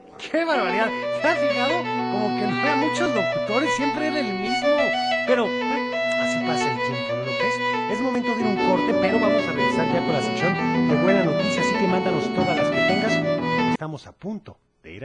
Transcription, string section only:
0.50 4.45 B2 medium
0.50 4.45 B3 medium
4.46 8.40 B2 medium
4.46 8.39 B3 medium
8.40 12.36 B2 medium
8.40 12.36 B3 medium
12.37 13.76 B2 medium
12.37 13.76 B3 medium

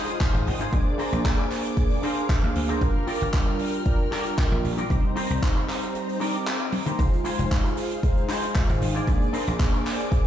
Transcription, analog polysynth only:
0.00 0.69 G#3 medium
0.00 0.70 D#4 medium
0.00 0.70 F4 medium
0.00 0.70 C5 loud
0.72 2.00 A#3 medium
0.72 2.00 D4 medium
0.72 2.01 G#4 medium
0.72 2.01 D5 loud
2.02 2.78 A#3 medium
2.02 2.79 D4 medium
2.02 2.79 G#4 medium
2.02 2.79 F5 medium
2.81 3.83 G3 medium
2.81 3.83 D4 medium
2.81 3.83 F4 medium
2.81 3.83 A#4 loud
3.85 4.87 G3 medium
3.85 4.87 D4 medium
3.85 4.88 F4 medium
3.85 4.88 A#4 loud
4.90 6.17 G3 medium
4.90 6.18 C4 medium
4.90 6.18 D#4 medium
4.90 6.18 C5 medium
6.20 6.96 G3 medium
6.20 6.96 C4 medium
6.20 6.96 D#4 medium
6.20 6.97 D6 medium
6.98 8.00 G#3 medium
6.98 8.00 D#4 medium
6.98 8.01 F4 medium
6.98 8.01 C5 loud
8.03 9.04 G#3 loud
8.03 9.05 D#4 medium
8.03 9.05 F4 medium
8.03 9.05 C5 loud
9.07 10.27 A#3 medium
9.07 10.27 D4 medium
9.07 10.27 G#4 medium
9.07 10.27 D5 medium

